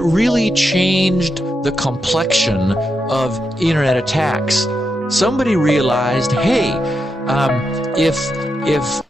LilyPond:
<<
  \new Staff \with { instrumentName = "Synth pluck" } { \time 4/4 \key cis \minor \tempo 4 = 133 r8 dis''4 cis''2~ cis''8 | r8 b'8 cis''4 e''2 | r8 dis''4 cis''2 b'8 | r8 cis''8 dis''4 e''2 |
r8 dis''4 cis''2~ cis''8 | }
  \new Staff \with { instrumentName = "Clean electric guitar" } { \time 4/4 \key cis \minor <cis' cis''>8 cis''4. cis''4 cis'4 | cis''4 cis'8 cis''4 cis'4. | b8 b'4. b'4 b4 | cis''4 cis'8 cis''4 cis'4. |
cis'8 cis''4. cis''4 cis'4 | }
  \new Staff \with { instrumentName = "Analog synth pad" } { \time 4/4 \key cis \minor << { <cis' b'>1 | <a cis''>1 | <gis b'>1~ | <gis b'>1~ |
<gis b'>1 | } \\ { <cis e'>1 | <a, gis'>1 | <gis, fis'>1 | <cis e'>1~ |
<cis e'>1 | } >> }
>>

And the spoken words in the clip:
really changed the complexion of internet attacks. Somebody realized, hey, um, if if